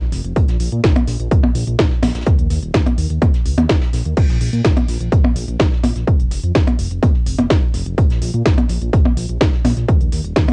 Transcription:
0.12 detuned saw bass F1, snare, closed hi-hat, open hi-hat
0.24 detuned saw bass F1, closed hi-hat
0.36 detuned saw bass A#1, kick, closed hi-hat
0.48 detuned saw bass A#1, snare, closed hi-hat
0.60 detuned saw bass A#1, closed hi-hat, open hi-hat
0.72 detuned saw bass A#2, closed hi-hat
0.83 detuned saw bass A#1, kick, snare, closed hi-hat
0.96 closed hi-hat, percussion blips
1.07 detuned saw bass A#1, snare, closed hi-hat, open hi-hat
1.20 detuned saw bass A#1, closed hi-hat
1.31 detuned saw bass A#1, kick, closed hi-hat
1.43 percussion blips
1.55 detuned saw bass A#1, closed hi-hat, open hi-hat
1.67 detuned saw bass A#1, closed hi-hat
1.79 detuned saw bass A#1, kick, snare, closed hi-hat
1.91 snare
2.02 detuned saw bass A#1, snare, closed hi-hat, open hi-hat, percussion blips
2.08 snare, closed hi-hat
2.14 detuned saw bass A#1, snare, closed hi-hat
2.21 snare, closed hi-hat
2.25 detuned saw bass D#2, kick, closed hi-hat
2.39 detuned saw bass D#2, closed hi-hat
2.50 detuned saw bass D#2, snare, closed hi-hat, open hi-hat
2.62 detuned saw bass D#1, closed hi-hat
2.73 detuned saw bass D#2, kick, snare, closed hi-hat
2.86 closed hi-hat, percussion blips
2.98 detuned saw bass D#2, closed hi-hat, open hi-hat
3.10 detuned saw bass D#2, closed hi-hat
3.22 detuned saw bass D#1, kick, closed hi-hat, percussion blips
3.34 snare, closed hi-hat
3.45 detuned saw bass C#2, closed hi-hat, open hi-hat
3.58 detuned saw bass D#2, closed hi-hat, percussion blips
3.69 detuned saw bass D#1, kick, snare, closed hi-hat
3.81 snare, closed hi-hat
3.93 detuned saw bass A#1, snare, closed hi-hat, open hi-hat
4.05 detuned saw bass D#2, closed hi-hat
4.17 detuned saw bass A#1, kick, closed hi-hat, crash
4.29 detuned saw bass A#1, snare, closed hi-hat
4.40 detuned saw bass A#1, closed hi-hat, open hi-hat
4.53 detuned saw bass A#2, closed hi-hat
4.64 detuned saw bass A#1, kick, snare, closed hi-hat
4.77 closed hi-hat, percussion blips
4.88 detuned saw bass A#1, snare, closed hi-hat, open hi-hat
5.01 detuned saw bass A#1, closed hi-hat
5.12 detuned saw bass A#1, kick, closed hi-hat
5.24 percussion blips
5.36 detuned saw bass A#1, closed hi-hat, open hi-hat
5.48 detuned saw bass A#1, closed hi-hat
5.59 detuned saw bass A#1, kick, snare, closed hi-hat
5.73 snare
5.83 detuned saw bass A#1, snare, closed hi-hat, open hi-hat, percussion blips
5.96 detuned saw bass A#1, snare, closed hi-hat
6.07 detuned saw bass F1, kick, closed hi-hat
6.20 detuned saw bass F1, closed hi-hat
6.31 detuned saw bass F1, snare, closed hi-hat, open hi-hat
6.43 detuned saw bass F2, closed hi-hat
6.55 detuned saw bass F1, kick, snare, closed hi-hat
6.67 closed hi-hat, percussion blips
6.79 detuned saw bass F1, closed hi-hat, open hi-hat
6.90 detuned saw bass F1, closed hi-hat
7.03 detuned saw bass F1, kick, closed hi-hat, percussion blips
7.15 snare
7.26 detuned saw bass F1, closed hi-hat, open hi-hat
7.39 detuned saw bass F1, closed hi-hat, percussion blips
7.50 detuned saw bass F1, kick, snare, closed hi-hat
7.74 detuned saw bass F1, snare, closed hi-hat, open hi-hat
7.86 detuned saw bass F1, closed hi-hat
7.98 detuned saw bass A#1, kick, closed hi-hat
8.10 detuned saw bass A#1, snare, closed hi-hat
8.22 detuned saw bass A#1, closed hi-hat, open hi-hat
8.34 detuned saw bass A#2, closed hi-hat
8.46 detuned saw bass A#1, kick, snare, closed hi-hat
8.58 closed hi-hat, percussion blips
8.68 detuned saw bass A#1, snare, closed hi-hat, open hi-hat
8.82 detuned saw bass A#1, closed hi-hat
8.93 detuned saw bass A#1, kick, closed hi-hat
9.05 percussion blips
9.17 detuned saw bass A#1, closed hi-hat, open hi-hat
9.29 detuned saw bass A#1, closed hi-hat
9.41 detuned saw bass A#1, kick, snare, closed hi-hat
9.53 snare
9.64 detuned saw bass A#1, snare, closed hi-hat, open hi-hat, percussion blips
9.77 detuned saw bass A#1, snare, closed hi-hat
9.88 detuned saw bass D#2, kick, closed hi-hat
10.01 detuned saw bass D#2, closed hi-hat
10.12 detuned saw bass D#2, snare, closed hi-hat, open hi-hat
10.24 detuned saw bass D#1, closed hi-hat
10.36 detuned saw bass D#2, kick, snare, closed hi-hat
10.48 closed hi-hat, percussion blips

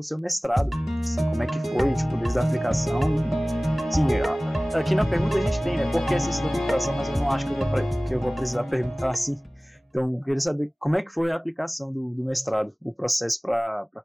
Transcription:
0.56 upright bass D#2, string quartet A#3, kick, shaker
0.72 steel-string acoustic guitar D#3, low woodblock, shaker
0.87 steel-string acoustic guitar A#3
1.03 shaker
1.18 steel-string acoustic guitar D#3, music box D#5, shaker
1.30 string quartet D#4, steel-string acoustic guitar D#4, shaker
1.49 steel-string acoustic guitar D#3, low woodblock
1.64 steel-string acoustic guitar G#4, string quartet G#4, shaker
1.79 upright bass A#1, music box G5, cross-stick, shaker
1.95 steel-string acoustic guitar D#3, shaker
2.10 steel-string acoustic guitar A#3
2.25 kick, low woodblock, shaker
2.29 shaker
2.33 shaker
2.37 steel-string acoustic guitar D#3, music box D#5, shaker
2.41 shaker
2.45 shaker
2.48 shaker
2.52 steel-string acoustic guitar D#4, shaker
2.64 string quartet C#5, shaker
2.71 upright bass A#1, steel-string acoustic guitar D#3
2.87 steel-string acoustic guitar G#4, shaker
3.02 kick, low woodblock, shaker
3.17 steel-string acoustic guitar D#3, shaker
3.32 steel-string acoustic guitar A#3, music box D#5
3.48 shaker
3.63 steel-string acoustic guitar D#3, shaker
3.78 steel-string acoustic guitar D#4, low woodblock, shaker
3.94 upright bass D#2, steel-string acoustic guitar D#3, music box G5
4.09 steel-string acoustic guitar G#4, kick, shaker
4.24 cross-stick, shaker
4.40 steel-string acoustic guitar D#3, shaker
4.55 steel-string acoustic guitar A#3, music box D#5, kick, low woodblock
4.71 shaker
4.86 steel-string acoustic guitar D#3, shaker
5.01 upright bass A#1, steel-string acoustic guitar D#4, shaker
5.16 upright bass A#1, steel-string acoustic guitar D#3
5.31 steel-string acoustic guitar G#4, low woodblock, shaker
5.46 music box D#5, kick, shaker
5.62 steel-string acoustic guitar C#3, shaker
5.77 steel-string acoustic guitar A#3
5.93 shaker
6.07 steel-string acoustic guitar C#3, music box G5, low woodblock, shaker
6.23 steel-string acoustic guitar C#4, shaker
6.39 steel-string acoustic guitar C#3
6.54 steel-string acoustic guitar F4, shaker
6.68 music box D#5, cross-stick, shaker
6.84 steel-string acoustic guitar C#3, low woodblock, shaker
7.00 steel-string acoustic guitar A#3
7.15 kick, shaker
7.30 steel-string acoustic guitar C#3, shaker
7.46 steel-string acoustic guitar C#4, shaker
7.61 upright bass G#1, steel-string acoustic guitar C#3, music box D#5, low woodblock
7.76 steel-string acoustic guitar F4, shaker
7.91 kick, shaker
8.07 steel-string acoustic guitar C#3, shaker
8.22 steel-string acoustic guitar A#3, music box G5
8.37 low woodblock, shaker
8.41 shaker
8.45 shaker
8.49 shaker
8.53 steel-string acoustic guitar C#3, shaker
8.68 steel-string acoustic guitar C#4, shaker
8.83 upright bass A#1, steel-string acoustic guitar C#3, music box D#5
8.99 steel-string acoustic guitar F4, kick, shaker
9.14 cross-stick, low woodblock, shaker
9.29 steel-string acoustic guitar C#3, shaker
9.45 upright bass C2, steel-string acoustic guitar A#3, kick
9.60 shaker
9.75 steel-string acoustic guitar C#3, music box D#5, shaker
9.90 steel-string acoustic guitar C#4, low woodblock, shaker
9.94 shaker
10.06 upright bass F1, steel-string acoustic guitar C#3
10.21 steel-string acoustic guitar F4, shaker

